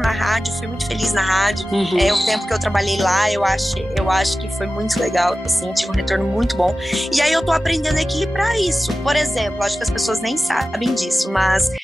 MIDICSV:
0, 0, Header, 1, 7, 480
1, 0, Start_track
1, 0, Tempo, 983607
1, 21, Time_signature, 4, 2, 24, 8
1, 5748, End_track
2, 0, Start_track
2, 0, Title_t, "String section"
2, 0, Program_c, 0, 48
2, 22, Note_on_c, 0, 56, 60
2, 25, Note_on_c, 0, 77, 57
2, 25, Note_on_c, 0, 84, 69
2, 1922, Note_off_c, 0, 56, 0
2, 1924, Note_off_c, 0, 77, 0
2, 1924, Note_off_c, 0, 84, 0
2, 1940, Note_on_c, 0, 67, 64
2, 1942, Note_on_c, 0, 76, 59
2, 1943, Note_on_c, 0, 84, 66
2, 2893, Note_off_c, 0, 84, 0
2, 2905, Note_on_c, 0, 82, 72
2, 3842, Note_off_c, 0, 76, 0
2, 3854, Note_off_c, 0, 82, 0
2, 3862, Note_on_c, 0, 77, 55
2, 3862, Note_on_c, 0, 84, 65
2, 5748, Note_off_c, 0, 67, 0
2, 5748, Note_off_c, 0, 77, 0
2, 5748, Note_off_c, 0, 84, 0
2, 5748, End_track
3, 0, Start_track
3, 0, Title_t, "Soft synth lead"
3, 0, Program_c, 1, 80
3, 35, Note_on_c, 1, 77, 106
3, 388, Note_off_c, 1, 77, 0
3, 395, Note_on_c, 1, 77, 85
3, 500, Note_off_c, 1, 77, 0
3, 512, Note_on_c, 1, 77, 101
3, 988, Note_on_c, 1, 79, 101
3, 996, Note_off_c, 1, 77, 0
3, 1345, Note_off_c, 1, 79, 0
3, 1360, Note_on_c, 1, 79, 92
3, 1472, Note_on_c, 1, 72, 90
3, 1480, Note_off_c, 1, 79, 0
3, 1953, Note_on_c, 1, 76, 96
3, 1960, Note_off_c, 1, 72, 0
3, 2187, Note_off_c, 1, 76, 0
3, 2196, Note_on_c, 1, 76, 115
3, 2914, Note_on_c, 1, 72, 96
3, 2921, Note_off_c, 1, 76, 0
3, 3388, Note_off_c, 1, 72, 0
3, 3391, Note_on_c, 1, 72, 96
3, 3866, Note_on_c, 1, 73, 98
3, 3874, Note_off_c, 1, 72, 0
3, 4224, Note_off_c, 1, 73, 0
3, 4227, Note_on_c, 1, 73, 79
3, 4280, Note_off_c, 1, 73, 0
3, 4346, Note_on_c, 1, 75, 90
3, 4834, Note_on_c, 1, 77, 92
3, 4841, Note_off_c, 1, 75, 0
3, 5308, Note_on_c, 1, 72, 86
3, 5315, Note_off_c, 1, 77, 0
3, 5748, Note_off_c, 1, 72, 0
3, 5748, End_track
4, 0, Start_track
4, 0, Title_t, "Clean electric guitar"
4, 0, Program_c, 2, 27
4, 18, Note_on_c, 2, 41, 65
4, 21, Note_on_c, 2, 48, 68
4, 25, Note_on_c, 2, 53, 70
4, 26, Note_on_c, 2, 56, 72
4, 29, Note_on_c, 2, 60, 74
4, 31, Note_on_c, 2, 68, 75
4, 492, Note_off_c, 2, 53, 0
4, 498, Note_on_c, 2, 53, 49
4, 500, Note_off_c, 2, 41, 0
4, 500, Note_off_c, 2, 56, 0
4, 501, Note_off_c, 2, 48, 0
4, 506, Note_off_c, 2, 68, 0
4, 506, Note_on_c, 2, 56, 52
4, 507, Note_off_c, 2, 60, 0
4, 509, Note_on_c, 2, 60, 52
4, 515, Note_on_c, 2, 68, 64
4, 967, Note_off_c, 2, 53, 0
4, 973, Note_on_c, 2, 53, 50
4, 982, Note_off_c, 2, 56, 0
4, 988, Note_on_c, 2, 56, 51
4, 989, Note_off_c, 2, 68, 0
4, 997, Note_off_c, 2, 60, 0
4, 999, Note_on_c, 2, 60, 51
4, 1009, Note_on_c, 2, 68, 50
4, 1937, Note_off_c, 2, 53, 0
4, 1940, Note_on_c, 2, 48, 67
4, 1942, Note_on_c, 2, 55, 73
4, 1944, Note_off_c, 2, 56, 0
4, 1946, Note_off_c, 2, 60, 0
4, 1946, Note_on_c, 2, 60, 70
4, 1948, Note_on_c, 2, 64, 75
4, 1949, Note_off_c, 2, 68, 0
4, 1951, Note_on_c, 2, 67, 87
4, 2415, Note_off_c, 2, 55, 0
4, 2417, Note_on_c, 2, 55, 55
4, 2421, Note_off_c, 2, 48, 0
4, 2421, Note_off_c, 2, 60, 0
4, 2423, Note_off_c, 2, 64, 0
4, 2423, Note_on_c, 2, 60, 54
4, 2428, Note_on_c, 2, 64, 53
4, 2431, Note_off_c, 2, 67, 0
4, 2433, Note_on_c, 2, 67, 58
4, 2886, Note_off_c, 2, 55, 0
4, 2888, Note_on_c, 2, 55, 45
4, 2902, Note_off_c, 2, 60, 0
4, 2904, Note_on_c, 2, 60, 46
4, 2905, Note_off_c, 2, 64, 0
4, 2916, Note_on_c, 2, 64, 48
4, 2923, Note_off_c, 2, 67, 0
4, 2925, Note_on_c, 2, 67, 54
4, 3856, Note_on_c, 2, 48, 69
4, 3858, Note_off_c, 2, 55, 0
4, 3860, Note_on_c, 2, 53, 75
4, 3863, Note_off_c, 2, 64, 0
4, 3865, Note_on_c, 2, 65, 69
4, 3866, Note_off_c, 2, 67, 0
4, 3868, Note_on_c, 2, 67, 81
4, 4332, Note_off_c, 2, 53, 0
4, 4338, Note_on_c, 2, 53, 51
4, 4339, Note_off_c, 2, 48, 0
4, 4341, Note_off_c, 2, 60, 0
4, 4342, Note_off_c, 2, 65, 0
4, 4343, Note_on_c, 2, 60, 54
4, 4348, Note_on_c, 2, 65, 57
4, 4351, Note_off_c, 2, 67, 0
4, 4353, Note_on_c, 2, 67, 58
4, 4803, Note_off_c, 2, 53, 0
4, 4809, Note_on_c, 2, 53, 45
4, 4818, Note_off_c, 2, 60, 0
4, 4824, Note_on_c, 2, 60, 47
4, 4825, Note_off_c, 2, 65, 0
4, 4835, Note_on_c, 2, 65, 51
4, 4843, Note_off_c, 2, 67, 0
4, 4845, Note_on_c, 2, 67, 49
4, 5748, Note_off_c, 2, 53, 0
4, 5748, Note_off_c, 2, 60, 0
4, 5748, Note_off_c, 2, 65, 0
4, 5748, Note_off_c, 2, 67, 0
4, 5748, End_track
5, 0, Start_track
5, 0, Title_t, "Felt piano"
5, 0, Program_c, 3, 0
5, 0, Control_c, 3, 64, 127
5, 17, Note_on_c, 3, 56, 65
5, 19, Note_on_c, 3, 60, 56
5, 21, Note_on_c, 3, 65, 53
5, 23, Note_on_c, 3, 68, 71
5, 28, Control_c, 3, 64, 0
5, 126, Control_c, 3, 64, 127
5, 475, Note_off_c, 3, 56, 0
5, 476, Note_off_c, 3, 60, 0
5, 477, Note_off_c, 3, 65, 0
5, 479, Note_off_c, 3, 68, 0
5, 497, Note_on_c, 3, 56, 69
5, 499, Note_on_c, 3, 60, 64
5, 500, Note_on_c, 3, 65, 64
5, 504, Note_on_c, 3, 68, 73
5, 956, Note_off_c, 3, 56, 0
5, 956, Note_off_c, 3, 60, 0
5, 957, Note_off_c, 3, 65, 0
5, 959, Note_off_c, 3, 68, 0
5, 977, Note_on_c, 3, 56, 63
5, 979, Note_on_c, 3, 60, 57
5, 982, Note_on_c, 3, 65, 58
5, 986, Note_on_c, 3, 67, 74
5, 1435, Note_off_c, 3, 56, 0
5, 1437, Note_off_c, 3, 60, 0
5, 1438, Note_off_c, 3, 65, 0
5, 1440, Note_off_c, 3, 67, 0
5, 1456, Note_on_c, 3, 56, 69
5, 1458, Note_on_c, 3, 60, 59
5, 1460, Note_on_c, 3, 70, 74
5, 1461, Note_on_c, 3, 65, 63
5, 1915, Note_off_c, 3, 56, 0
5, 1916, Note_off_c, 3, 60, 0
5, 1917, Note_off_c, 3, 65, 0
5, 1917, Note_off_c, 3, 70, 0
5, 1938, Note_on_c, 3, 55, 61
5, 1940, Note_on_c, 3, 48, 55
5, 1940, Note_on_c, 3, 60, 60
5, 1943, Note_on_c, 3, 64, 54
5, 1944, Note_on_c, 3, 67, 70
5, 1948, Control_c, 3, 64, 0
5, 2041, Control_c, 3, 64, 127
5, 2396, Note_off_c, 3, 55, 0
5, 2397, Note_off_c, 3, 60, 0
5, 2398, Note_off_c, 3, 64, 0
5, 2399, Note_off_c, 3, 67, 0
5, 2416, Note_on_c, 3, 55, 68
5, 2418, Note_on_c, 3, 60, 62
5, 2420, Note_on_c, 3, 64, 65
5, 2422, Note_on_c, 3, 67, 75
5, 2641, Note_off_c, 3, 48, 0
5, 2875, Note_off_c, 3, 55, 0
5, 2876, Note_off_c, 3, 60, 0
5, 2877, Note_off_c, 3, 64, 0
5, 2878, Note_off_c, 3, 67, 0
5, 2893, Note_on_c, 3, 55, 60
5, 2896, Note_on_c, 3, 60, 56
5, 2899, Note_on_c, 3, 64, 56
5, 2902, Note_on_c, 3, 70, 71
5, 3353, Note_off_c, 3, 55, 0
5, 3355, Note_off_c, 3, 60, 0
5, 3356, Note_off_c, 3, 64, 0
5, 3358, Note_off_c, 3, 70, 0
5, 3374, Note_on_c, 3, 55, 65
5, 3377, Note_on_c, 3, 60, 62
5, 3379, Note_on_c, 3, 64, 56
5, 3379, Note_on_c, 3, 67, 67
5, 3834, Note_off_c, 3, 55, 0
5, 3835, Note_off_c, 3, 60, 0
5, 3836, Note_off_c, 3, 64, 0
5, 3836, Note_off_c, 3, 67, 0
5, 3854, Note_on_c, 3, 55, 60
5, 3855, Note_on_c, 3, 48, 52
5, 3858, Note_on_c, 3, 65, 54
5, 3858, Note_on_c, 3, 67, 69
5, 3867, Control_c, 3, 64, 0
5, 3958, Control_c, 3, 64, 127
5, 4314, Note_off_c, 3, 55, 0
5, 4316, Note_off_c, 3, 65, 0
5, 4316, Note_off_c, 3, 67, 0
5, 4335, Note_on_c, 3, 55, 68
5, 4337, Note_on_c, 3, 60, 62
5, 4338, Note_on_c, 3, 65, 65
5, 4340, Note_on_c, 3, 67, 74
5, 4559, Note_off_c, 3, 48, 0
5, 4794, Note_off_c, 3, 55, 0
5, 4795, Note_off_c, 3, 60, 0
5, 4796, Note_off_c, 3, 65, 0
5, 4797, Note_off_c, 3, 67, 0
5, 4814, Note_on_c, 3, 55, 62
5, 4814, Note_on_c, 3, 60, 57
5, 4819, Note_on_c, 3, 65, 58
5, 4821, Note_on_c, 3, 67, 69
5, 5274, Note_off_c, 3, 55, 0
5, 5274, Note_off_c, 3, 60, 0
5, 5276, Note_off_c, 3, 65, 0
5, 5277, Note_off_c, 3, 67, 0
5, 5298, Note_on_c, 3, 55, 64
5, 5300, Note_on_c, 3, 60, 60
5, 5302, Note_on_c, 3, 65, 58
5, 5305, Note_on_c, 3, 67, 68
5, 5748, Note_off_c, 3, 55, 0
5, 5748, Note_off_c, 3, 60, 0
5, 5748, Note_off_c, 3, 65, 0
5, 5748, Note_off_c, 3, 67, 0
5, 5748, End_track
6, 0, Start_track
6, 0, Title_t, "Fingered electric bass"
6, 0, Program_c, 4, 33
6, 20, Note_on_c, 4, 29, 87
6, 362, Note_off_c, 4, 29, 0
6, 384, Note_on_c, 4, 31, 79
6, 746, Note_off_c, 4, 31, 0
6, 746, Note_on_c, 4, 29, 83
6, 1204, Note_off_c, 4, 29, 0
6, 1227, Note_on_c, 4, 29, 66
6, 1685, Note_off_c, 4, 29, 0
6, 1702, Note_on_c, 4, 31, 74
6, 1925, Note_off_c, 4, 31, 0
6, 1941, Note_on_c, 4, 36, 108
6, 2882, Note_off_c, 4, 36, 0
6, 2901, Note_on_c, 4, 36, 78
6, 3602, Note_off_c, 4, 36, 0
6, 3624, Note_on_c, 4, 31, 68
6, 3846, Note_off_c, 4, 31, 0
6, 3858, Note_on_c, 4, 36, 92
6, 4200, Note_off_c, 4, 36, 0
6, 4228, Note_on_c, 4, 34, 75
6, 5067, Note_off_c, 4, 34, 0
6, 5067, Note_on_c, 4, 36, 76
6, 5525, Note_off_c, 4, 36, 0
6, 5546, Note_on_c, 4, 34, 74
6, 5748, Note_off_c, 4, 34, 0
6, 5748, End_track
7, 0, Start_track
7, 0, Title_t, "Drums"
7, 19, Note_on_c, 9, 43, 79
7, 20, Note_on_c, 9, 36, 99
7, 68, Note_off_c, 9, 43, 0
7, 69, Note_off_c, 9, 36, 0
7, 503, Note_on_c, 9, 38, 101
7, 551, Note_off_c, 9, 38, 0
7, 744, Note_on_c, 9, 43, 55
7, 793, Note_off_c, 9, 43, 0
7, 982, Note_on_c, 9, 36, 81
7, 984, Note_on_c, 9, 43, 56
7, 1031, Note_off_c, 9, 36, 0
7, 1032, Note_off_c, 9, 43, 0
7, 1343, Note_on_c, 9, 43, 60
7, 1391, Note_off_c, 9, 43, 0
7, 1462, Note_on_c, 9, 38, 90
7, 1510, Note_off_c, 9, 38, 0
7, 1821, Note_on_c, 9, 43, 58
7, 1870, Note_off_c, 9, 43, 0
7, 1937, Note_on_c, 9, 43, 82
7, 1941, Note_on_c, 9, 36, 102
7, 1986, Note_off_c, 9, 43, 0
7, 1990, Note_off_c, 9, 36, 0
7, 2422, Note_on_c, 9, 38, 103
7, 2471, Note_off_c, 9, 38, 0
7, 2660, Note_on_c, 9, 43, 55
7, 2709, Note_off_c, 9, 43, 0
7, 2899, Note_on_c, 9, 36, 82
7, 2948, Note_off_c, 9, 36, 0
7, 3139, Note_on_c, 9, 36, 89
7, 3188, Note_off_c, 9, 36, 0
7, 3261, Note_on_c, 9, 43, 61
7, 3310, Note_off_c, 9, 43, 0
7, 3381, Note_on_c, 9, 38, 97
7, 3430, Note_off_c, 9, 38, 0
7, 3737, Note_on_c, 9, 43, 63
7, 3786, Note_off_c, 9, 43, 0
7, 3858, Note_on_c, 9, 43, 86
7, 3859, Note_on_c, 9, 36, 100
7, 3907, Note_off_c, 9, 43, 0
7, 3908, Note_off_c, 9, 36, 0
7, 4342, Note_on_c, 9, 38, 101
7, 4390, Note_off_c, 9, 38, 0
7, 4582, Note_on_c, 9, 43, 52
7, 4631, Note_off_c, 9, 43, 0
7, 4821, Note_on_c, 9, 36, 79
7, 4822, Note_on_c, 9, 43, 57
7, 4869, Note_off_c, 9, 36, 0
7, 4871, Note_off_c, 9, 43, 0
7, 5179, Note_on_c, 9, 43, 64
7, 5228, Note_off_c, 9, 43, 0
7, 5299, Note_on_c, 9, 38, 92
7, 5348, Note_off_c, 9, 38, 0
7, 5661, Note_on_c, 9, 43, 66
7, 5709, Note_off_c, 9, 43, 0
7, 5748, End_track
0, 0, End_of_file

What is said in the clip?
na rádio, fui muito feliz na rádio. Uhum. É, o tempo que eu trabalhei lá, eu acho, eu acho que foi muito legal, assim, tive um retorno muito bom. E aí eu tô aprendendo a equilibrar isso. Por exemplo, acho que as pessoas nem sabem disso, mas